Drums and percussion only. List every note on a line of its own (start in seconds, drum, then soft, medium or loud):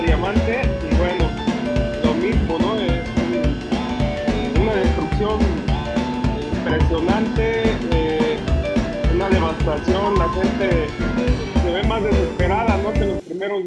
0.07 kick loud
0.07 ride medium
0.25 ride medium
0.36 snare loud
0.36 ride medium
0.53 ride medium
0.63 kick loud
0.63 ride medium
0.81 ride medium
0.91 snare loud
0.91 ride medium
1.09 ride medium
1.20 kick loud
1.20 ride medium
1.37 ride medium
1.47 snare loud
1.47 ride loud
1.65 ride medium
1.76 kick loud
1.76 ride medium
1.94 ride medium
2.04 snare loud
2.04 ride medium
2.21 ride medium
2.32 kick loud
2.32 ride medium
2.50 ride medium
2.60 snare loud
2.60 ride medium
2.78 ride medium
2.89 kick loud
2.89 ride medium
3.06 ride medium
3.17 snare loud
3.17 ride medium
3.33 ride medium
3.44 kick loud
3.44 ride medium
3.61 ride medium
3.72 snare loud
3.72 ride medium
3.89 ride medium
4.00 kick loud
4.00 ride medium
4.17 ride medium
4.28 snare loud
4.28 ride medium
4.45 ride medium
4.55 kick loud
4.55 ride medium
4.73 ride medium
4.84 snare loud
4.84 ride medium
5.01 ride medium
5.12 kick loud
5.12 ride medium
5.30 ride medium
5.40 snare loud
5.40 ride medium
5.57 ride medium
5.68 kick loud
5.68 ride medium
5.85 ride medium
5.96 snare loud
5.96 ride medium
6.14 ride medium
6.24 kick loud
6.24 ride medium
6.42 ride medium
6.52 snare medium
6.70 floor tom medium
6.80 kick loud
6.80 ride loud
6.98 ride medium
7.09 snare loud
7.09 ride medium
7.26 ride medium
7.36 kick loud
7.36 ride medium
7.53 ride medium
7.65 snare loud
7.65 ride medium
7.81 ride medium
7.92 kick loud
7.92 ride medium
8.09 ride medium
8.20 snare loud
8.20 ride medium
8.38 ride medium
8.48 kick loud
8.48 ride medium
8.65 ride medium
8.76 snare loud
8.76 ride medium
8.93 ride medium
9.04 kick loud
9.04 ride loud
9.21 ride medium
9.32 snare loud
9.32 ride loud
9.49 ride medium
9.60 kick loud
9.60 ride medium
9.77 ride medium
9.88 snare loud
9.88 ride medium
10.06 ride medium
10.16 kick loud
10.16 ride medium
10.33 ride medium
10.44 snare loud
10.44 ride medium
10.61 ride medium
10.71 kick loud
10.71 ride medium
10.88 ride medium
10.99 snare medium
11.16 snare medium
11.27 kick loud
11.27 crash loud
11.56 snare loud
11.56 open hi-hat medium
11.83 kick loud
11.83 open hi-hat medium
12.12 snare loud
12.12 open hi-hat medium
12.40 kick loud
12.40 open hi-hat medium
12.68 snare loud
12.68 open hi-hat medium
12.95 kick loud
12.95 open hi-hat soft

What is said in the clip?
Diamante. Y bueno, lo mismo, ¿no? Es eh, una destrucción impresionante, eh, una devastación. La gente pues, se ve más desesperada, ¿no? Que los primeros